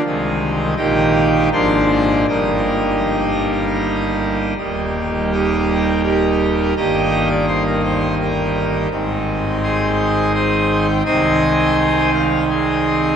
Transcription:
X:1
M:3/4
L:1/16
Q:1/4=83
K:Eb
V:1 name="Pipe organ"
z4 G4 c4 | B8- B2 z2 | z4 [EGB]4 [EGB]4 | [GBe]3 d c B c2 [EGB]4 |
z4 [Ace]4 [Ace]3 g | [cea]6 f2 [Ace]4 |]
V:2 name="Pipe organ" clef=bass
[C,,C,E,A,E]4 [B,,,B,,E,B,E]4 [A,,,A,,F,B,D]4 | [G,,,G,,G,B,E]12 | [E,,,E,,G,B,E]12 | [G,,,G,,E,B,E]12 |
[A,,,A,,E,CE]12 | [C,,C,E,CE]12 |]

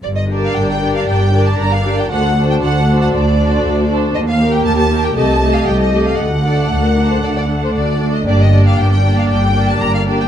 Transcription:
X:1
M:4/4
L:1/16
Q:1/4=116
K:Gm
V:1 name="Violin section"
d e2 f g g2 f g3 a b f2 g | ^f3 g f3 f d6 z2 | e f2 g a a2 g a3 f g e2 f | ^f12- f2 z2 |
d e2 f g g2 f g3 a b f2 g |]
V:2 name="Violin section"
z2 [Bd]4 [Bd]4 [Bd]4 [Bd]2 | [Ac]2 [Ac]4 [Ac]4 [Ac]4 [Ac]2 | z2 [GB]4 [GB]2 [Ae]2 [Ae]4 [Ae]2 | z2 [Ad]2 A B2 c d d2 c d3 e |
[Gd]2 [Gd]4 [Gd]4 [Gd]4 [Gd]2 |]
V:3 name="Viola section"
z2 [DG]4 [DG]4 [DG]4 [DG]2 | [D^F]2 [DF]4 [DF]4 [DF]4 [DF]2 | z2 [B,G]4 [B,G]2 [A,G]2 [A,G]4 [A,G]2 | z2 [A,D]4 [A,D]4 [A,D]4 [A,D]2 |
[B,D]2 [B,D]4 [B,D]4 [B,D]4 [B,D]2 |]
V:4 name="Cello section" clef=bass
G,,4 G,,4 G,,4 G,,4 | D,,4 D,,4 D,,4 D,,4 | E,,4 E,,4 C,,4 C,,4 | D,,4 D,,4 D,,4 D,,4 |
G,,4 G,,4 G,,4 G,,4 |]
V:5 name="Double bass section" clef=bass
G,,,4 G,,,4 G,,,4 G,,,4 | D,,4 D,,4 D,,4 D,,4 | E,,4 E,,4 C,,4 C,,4 | D,,4 D,,4 D,,4 D,,4 |
G,,,4 G,,,4 G,,,4 G,,,4 |]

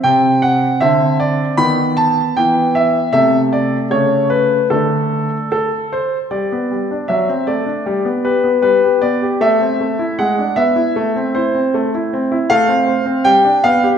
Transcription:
X:1
M:2/4
L:1/16
Q:1/4=77
K:Ador
V:1 name="Grand piano"
g2 f2 e2 d2 | b2 a2 g2 e2 | e2 d2 ^c2 B2 | A4 A2 c2 |
d4 e2 d2- | d2 B2 B2 d2 | e4 f2 e2- | e2 c2 z4 |
[K:Flyd] f4 g2 f2 |]
V:2 name="Grand piano"
[C,C]4 [D,C]4 | [^D,B,]4 [E,B,]4 | [C,A,]4 [^C,A,]4 | [D,A,D]4 z4 |
G, B, G, D F, C A, D | G, B, G B, G, G B, G | A, C A, E ^G, D B, E | A, C E C A, E C E |
[K:Flyd] A, C c C G, D B, G |]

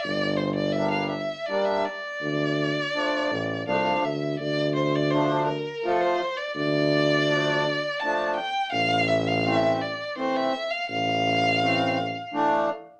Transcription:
X:1
M:3/4
L:1/16
Q:1/4=83
K:Dm
V:1 name="Violin"
d2 c d e f e2 d e d2- | d8 f2 e2 | d2 c d c2 B2 A c2 d | d8 a2 g2 |
f2 e f e2 d2 c e2 f | f8- f2 z2 |]
V:2 name="Accordion"
z4 [G,B,D]2 z2 [G,B,D]2 z2 | z4 [F,A,D]2 z2 [F,A,D]2 z2 | z4 [F,A,D]2 z2 [F,A,F]2 z2 | z4 [F,A,D]2 z2 [F,A,D]2 z2 |
z4 [E,A,C]2 z2 [E,A,C]2 z2 | z4 [E,A,C]2 z2 [E,A,D]2 z2 |]
V:3 name="Tuba" clef=bass
G,,,12 | D,,6 A,,,2 C,,2 D,,2 | D,,12 | D,,12 |
A,,,12 | A,,,12 |]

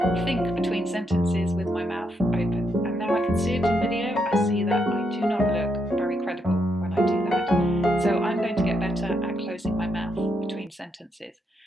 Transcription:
X:1
M:4/4
L:1/16
Q:"Swing" 1/4=113
K:Bbphr
V:1 name="Grand piano"
[GBdg]2 [Fdf]8 z6 | z6 [Fd]4 [Af]4 [db]2 | [ca]2 [Bg]4 [Af]2 [Ae]4 [Fd]3 z | z4 [Af]2 [Bg]2 [da]2 [Af]4 [A_f]2- |
[A_f]6 z8 z2 |]
V:2 name="Grand piano" clef=bass
B,,,4 [G,DEF]2 z2 F,,4 [=A,EF]2 z2 | [B,,,B,,]4 [A,B,D]2 z2 F,,,4 [A,B,D]2 z2 | [A,,A,]4 [A,CG]2 z2 D,,4 [CD]2 z2 | G,,4 [G,A,B,F]2 z2 [D,,F,]4 [G,A,B,F]2 z2 |
[B,,,B,,]4 [A,B,D]2 z2 =A,,,4 [=G,=A,^C^D]2 z2 |]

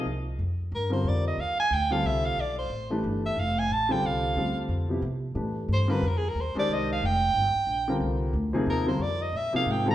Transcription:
X:1
M:3/4
L:1/8
Q:"Swing" 1/4=181
K:Gphr
V:1 name="Soprano saxophone"
z4 B c | d e f a g f | =e f d c2 z | z =e f a =a g |
f4 z2 | z4 c =B | (3B A B c d e f | g6 |
z4 B c | d e =e f g b |]
V:2 name="Upright piano"
z4 z [D,G,CFB]- | [D,G,CFB]2 z3 [D,G,CF=A]- | [D,G,CF=A]2 z3 [=E,=A,DG=B]- | [=E,=A,DG=B]2 z3 [D,G,CF=A]- |
[D,G,CF=A]2 [D,G,CFA]3 [C,F,=B,=EG] | z2 [=E,=A,DG=B]3 [D,G,CF_B] | z3 [E,A,DGc]3 | z4 z [D,G,CFB]- |
[D,G,CFB]2 z [C,F,B,EA]2 [D,G,CFB] | z3 [C,F,B,EA]2 [D,G,CF=A] |]
V:3 name="Upright bass" clef=bass
C,,2 F,,2 G,,2 | F,,2 E,, z D,,2 | C,,2 =B,,,2 =A,,,2 | G,,,2 F,,,2 =A,,,2 |
C,,2 D,,2 F,,2 | C,2 =A,,2 G,,2 | F,,2 E,, z C,,2 | F,,,2 G,,, z B,,,2 |
C,,2 D,,2 E,,2 | F,,2 B,, z A,,2 |]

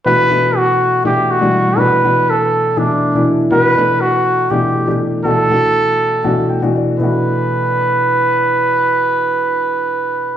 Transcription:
X:1
M:7/8
L:1/16
Q:1/4=121
K:G
V:1 name="Trumpet"
B4 F4 G2 F4 | B4 A4 D4 z2 | B4 F4 G4 z2 | A12 z2 |
B12- B2- | B12- B2 |]
V:2 name="Grand piano"
z12 z2 | z12 z2 | z12 z2 | z8 z2 g2 d2 |
z12 z2 | z12 z2 |]
V:3 name="Grand piano"
[B,,E,A,DF]2 [B,,E,A,DF]6 [B,,E,A,DE]3 [B,,E,G,A,D]3 | [B,,E,A,DF]2 [B,,E,A,DF]6 [B,,E,A,DE]3 [B,,E,A,DE]3 | [B,,E,A,DF]2 [B,,E,A,DA]6 [B,,E,A,DG]3 [B,,E,A,DG]3 | [B,,E,A,DF]2 [B,,E,A,DF]6 [B,,E,A,DF]3 [B,,E,A,DF]3 |
[B,,E,A,DF]12- [B,,E,A,DF]2- | [B,,E,A,DF]12- [B,,E,A,DF]2 |]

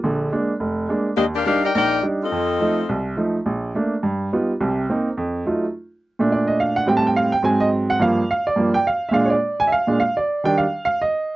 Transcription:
X:1
M:4/4
L:1/8
Q:"Swing" 1/4=211
K:Bb
V:1 name="Saxophone section"
z8 | [B,DGe] [DGBf] [DGBf] [EBdg] [EBdg]2 z [CFAe]- | [CFAe]4- [CFAe] z3 | z8 |
z8 | z8 | z8 | z8 |
z8 | z8 |]
V:2 name="Upright piano"
z8 | z8 | z8 | z8 |
z8 | z4 d e f _g | (3g a g f g _a e z _g | f2 f d2 g f2 |
[=ef] [_d=d]2 _a [ef]2 f d- | d g f2 f e3 |]
V:3 name="Upright piano" clef=bass
[B,,,D,]2 [_A,B,D] z F,,,2 [A,B,D] z | E,,2 [G,DE] z B,,,2 [G,DE] z | F,,2 [F,A,E] z C,,2 [F,A,E] z | B,,,2 [A,B,D] z G,,2 [G,=B,^DF] z |
[C,,C,]2 [B,CE] z F,,2 [_G,A,EF] z | z3 [B,,A,D]4- [B,,A,D] | [A,,G,C]3 z [_A,,_G,C]4 | [G,,F,B,] z3 [G,,F,B,] z3 |
[B,,_A,D] z4 [B,,A,D] z2 | z [E,G,D] z6 |]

